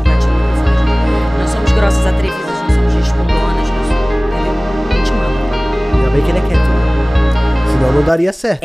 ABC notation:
X:1
M:4/4
L:1/8
Q:1/4=148
K:Bbdor
V:1 name="Clean electric guitar"
c3 d B c z2 | d3 c B A z2 | B3 c A B z2 | c3 B A G z2 |
c3 d B c z2 |]
V:2 name="Accordion"
[E,B,DEA]8- | [E,B,DEA]8 | [F,A,EG]8- | [F,A,EG]8 |
[E,DEA]8 |]
V:3 name="808-style bass" clef=bass
B,,,3 B,,,4- B,,, | B,,,3 z2 B,,,3 | F,,,3 F,,,4- F,,, | F,,,4- F,,, A,,,3 |
B,,,3 B,,,4- B,,, |]